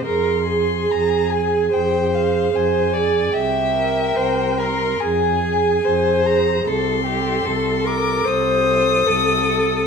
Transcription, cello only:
0.06 0.81 F2 soft
0.90 1.63 F2 soft
1.72 2.44 F2 soft
2.54 3.25 F2 soft
3.34 4.07 C2 soft
4.17 4.90 C2 soft
5.02 5.74 F2 soft
5.84 6.56 F2 soft
6.66 7.37 C2 soft
7.46 8.17 C2 medium
8.26 8.99 C2 medium
9.08 9.81 C2 medium

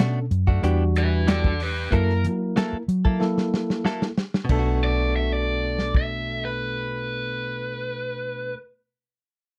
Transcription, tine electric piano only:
0.00 0.24 C#4 medium
0.00 0.24 D4 medium
0.00 0.25 A4 medium
0.62 1.52 G3 medium
0.62 1.53 D4 medium
0.62 1.53 F#4 loud
1.91 2.81 A#3 medium
1.91 2.82 E4 medium
1.91 2.82 A#4 medium
3.19 4.10 A#3 medium
3.19 4.10 E4 medium
3.19 4.10 A4 medium
4.46 8.51 B3 medium
4.46 8.53 D4 medium
4.52 8.54 A4 medium

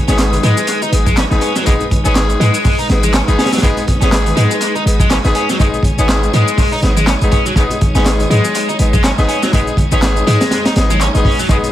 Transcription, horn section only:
0.08 0.41 G#3 loud
0.08 0.41 B3 medium
0.08 0.41 D#4 medium
0.08 0.41 G#4 loud
0.43 0.58 G#3 loud
0.43 0.58 B3 medium
0.43 0.58 D#4 medium
0.43 0.58 G#4 loud
0.92 1.07 G#3 medium
0.92 1.07 B3 medium
0.92 1.07 D#4 medium
0.92 1.07 G#4 medium
1.31 1.51 G#3 loud
1.31 1.51 B3 medium
1.31 1.51 D#4 medium
1.31 1.51 G#4 loud
1.66 1.87 G#3 loud
1.66 1.87 B3 medium
1.66 1.87 D#4 medium
1.66 1.87 G#4 loud
2.05 2.37 G#3 loud
2.05 2.37 B3 medium
2.05 2.38 D#4 medium
2.05 2.37 G#4 loud
2.40 2.55 G#3 loud
2.40 2.55 B3 medium
2.40 2.55 D#4 medium
2.40 2.55 G#4 loud
2.89 3.04 G#3 medium
2.89 3.04 B3 medium
2.89 3.04 D#4 medium
2.89 3.04 G#4 medium
3.28 3.48 G#3 medium
3.28 3.48 B3 medium
3.28 3.48 D#4 medium
3.28 3.48 G#4 loud
3.63 3.84 G#3 loud
3.63 3.84 B3 medium
3.63 3.84 D#4 medium
3.63 3.84 G#4 loud
4.01 4.34 G#3 loud
4.01 4.34 B3 medium
4.01 4.34 D#4 medium
4.01 4.34 G#4 loud
4.37 4.51 G#3 loud
4.37 4.51 B3 medium
4.37 4.51 D#4 medium
4.37 4.51 G#4 loud
4.86 5.00 G#3 medium
4.86 5.00 B3 medium
4.86 5.00 D#4 medium
4.86 5.00 G#4 medium
5.25 5.44 G#3 medium
5.25 5.44 B3 medium
5.25 5.44 D#4 medium
5.25 5.44 G#4 loud
5.60 5.81 G#3 loud
5.60 5.81 B3 medium
5.60 5.81 D#4 medium
5.60 5.81 G#4 loud
5.98 6.31 G#3 loud
5.98 6.31 B3 medium
5.98 6.31 D#4 medium
5.98 6.31 G#4 loud
6.33 6.48 G#3 loud
6.33 6.48 B3 medium
6.33 6.48 D#4 medium
6.33 6.48 G#4 loud
6.83 6.97 G#3 medium
6.83 6.97 B3 medium
6.83 6.97 D#4 medium
6.83 6.97 G#4 medium
7.22 7.41 G#3 medium
7.22 7.41 B3 medium
7.22 7.41 D#4 medium
7.22 7.41 G#4 loud
7.57 7.78 G#3 loud
7.57 7.78 B3 medium
7.57 7.78 D#4 loud
7.57 7.78 G#4 loud
7.95 8.28 G#3 loud
7.95 8.28 B3 medium
7.95 8.28 D#4 medium
7.95 8.28 G#4 loud
8.30 8.45 G#3 loud
8.30 8.45 B3 medium
8.30 8.45 D#4 medium
8.30 8.45 G#4 loud
8.79 8.94 G#3 medium
8.79 8.94 B3 medium
8.79 8.94 D#4 medium
8.79 8.94 G#4 medium
9.18 9.38 G#3 loud
9.18 9.38 B3 medium
9.18 9.38 D#4 medium
9.18 9.38 G#4 loud
9.53 9.74 G#3 loud
9.53 9.74 B3 medium
9.53 9.74 D#4 medium
9.53 9.74 G#4 loud
9.92 10.24 G#3 loud
9.92 10.24 B3 medium
9.92 10.24 D#4 medium
9.92 10.24 G#4 loud
10.27 10.41 G#3 loud
10.27 10.41 B3 medium
10.27 10.41 D#4 medium
10.27 10.41 G#4 loud
10.76 10.91 G#3 medium
10.76 10.91 B3 medium
10.76 10.90 D#4 medium
10.76 10.91 G#4 medium
11.15 11.35 G#3 loud
11.15 11.35 B3 medium
11.15 11.35 D#4 medium
11.15 11.35 G#4 loud
11.50 11.71 G#3 loud
11.50 11.71 B3 medium
11.50 11.71 D#4 medium
11.50 11.71 G#4 loud

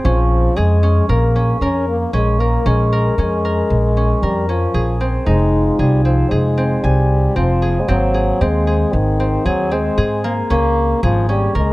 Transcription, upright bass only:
0.05 0.47 A#1 medium
0.57 0.99 F2 medium
1.09 1.51 A#1 medium
1.61 2.03 F2 medium
2.13 2.55 A#1 medium
2.66 3.07 A#1 medium
3.18 3.60 F2 medium
3.70 4.12 A#1 medium
4.22 4.64 F2 medium
4.74 5.16 A#1 medium
5.27 5.69 F1 medium
5.79 6.21 C2 medium
6.32 6.73 F1 medium
6.84 7.26 C2 medium
7.36 7.78 F1 medium
7.89 8.31 G#1 medium
8.41 8.83 D#2 medium
8.93 9.35 G#1 medium
9.46 9.88 D#2 medium
9.98 10.40 G#2 medium
10.51 10.92 C#2 medium
11.03 11.45 G#1 loud
11.55 11.72 C#2 medium

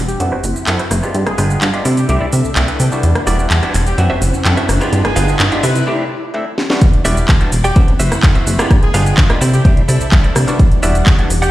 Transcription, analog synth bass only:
0.00 0.16 E1 medium
0.20 0.30 F#2 loud
0.32 0.42 F#1 soft
0.44 0.54 F#1 medium
0.56 0.65 F#2 soft
0.67 0.77 F#2 loud
0.91 1.01 F#1 loud
1.15 1.24 G2 loud
1.27 1.36 G1 soft
1.38 1.58 G1 loud
1.62 1.72 G2 medium
1.86 2.05 C3 medium
2.09 2.19 C2 loud
2.21 2.30 C3 soft
2.33 2.43 C3 medium
2.45 2.54 C2 soft
2.56 2.66 C2 medium
2.80 2.90 C3 loud
3.04 3.13 E2 loud
3.27 3.46 E1 loud
3.51 3.61 E2 medium
3.75 3.94 E1 loud
3.98 4.08 F#2 loud
4.10 4.19 F#1 soft
4.22 4.32 F#1 medium
4.45 4.55 F#2 loud
4.69 4.79 F#1 loud
4.93 5.02 G2 loud
5.05 5.14 G1 soft
5.16 5.35 G1 loud
5.40 5.50 G2 medium
5.64 5.83 C3 loud
6.82 6.91 E2 loud
7.05 7.24 E1 loud
7.29 7.39 E2 medium
7.53 7.72 E1 loud
7.76 7.86 F#2 loud
7.88 7.97 F#1 soft
8.00 8.09 F#1 loud
8.12 8.21 F#2 soft
8.23 8.33 F#2 loud
8.47 8.57 F#1 loud
8.71 8.80 G2 loud
8.83 8.92 G1 soft
8.94 9.13 G1 loud
9.18 9.28 G2 medium
9.41 9.61 C3 medium
9.65 9.75 C2 loud
9.77 9.86 C3 soft
9.89 9.98 C3 medium
10.01 10.10 C2 soft
10.12 10.22 C2 loud
10.36 10.46 C3 loud
10.59 10.69 E2 loud
10.83 11.02 E1 loud
11.07 11.17 E2 medium
11.30 11.50 E1 medium

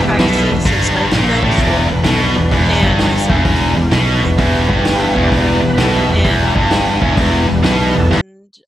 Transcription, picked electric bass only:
0.03 0.18 E1 medium
0.18 0.48 B1 medium
0.50 0.65 E1 medium
0.65 1.09 G1 medium
1.12 1.41 A#1 medium
1.42 1.57 A1 medium
1.58 1.87 E1 medium
1.89 2.04 E1 medium
2.05 2.34 B1 medium
2.36 2.51 E1 medium
2.51 2.81 E1 medium
2.82 3.26 G1 medium
3.30 3.44 E1 medium
3.45 3.74 E1 loud
3.76 3.90 E1 medium
3.90 4.20 B1 medium
4.22 4.37 E1 medium
4.38 4.67 E1 medium
4.69 5.13 G1 medium
5.16 5.31 E1 medium
5.32 5.61 E1 loud
5.62 5.77 E1 medium
5.77 6.07 B1 loud
6.08 6.23 E1 medium
6.24 6.53 E1 medium
6.56 6.99 G1 medium
7.02 7.17 E1 medium
7.17 7.46 E1 loud
7.48 7.63 E1 medium
7.65 7.93 B1 medium
7.96 8.10 E1 medium
8.10 8.21 G1 medium

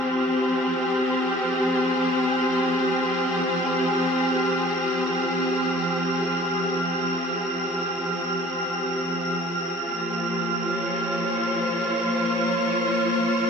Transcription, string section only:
0.00 13.50 F3 medium
0.00 9.40 C4 medium
0.00 11.69 G4 medium
0.00 12.17 G#4 medium
9.58 13.50 F4 medium
9.88 13.50 A#3 medium
10.63 13.50 C5 medium
10.69 13.50 C#5 medium

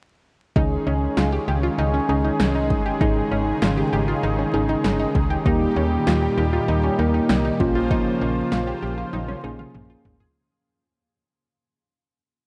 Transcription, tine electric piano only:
0.56 1.54 C#4 medium
0.56 1.54 D#4 medium
0.56 1.54 G#4 medium
2.09 2.82 C#4 medium
2.09 2.82 D#4 medium
2.09 2.82 G#4 medium
3.01 3.99 C#4 medium
3.01 3.99 D#4 medium
3.01 3.99 G#4 medium
4.54 5.27 C#4 medium
4.54 5.27 D#4 medium
4.54 5.27 G#4 medium
5.46 6.44 A#3 medium
5.46 6.44 D#4 medium
5.46 6.44 G4 medium
6.99 7.59 A#3 medium
6.99 7.60 D#4 medium
6.99 7.60 A#4 medium
7.60 8.58 A#3 medium
7.60 8.58 C#4 medium
7.60 8.58 F4 medium
9.44 10.17 A#3 medium
9.44 10.17 C#4 medium
9.44 10.17 G#4 medium

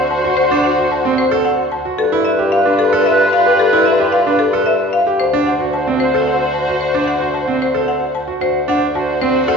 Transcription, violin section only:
0.00 1.81 F#4 medium
0.00 1.81 C5 medium
1.98 5.02 F4 medium
1.98 5.02 B4 medium
5.20 8.24 F#4 medium
5.20 8.24 C5 medium
8.41 9.57 F#4 medium
8.41 9.57 C5 medium

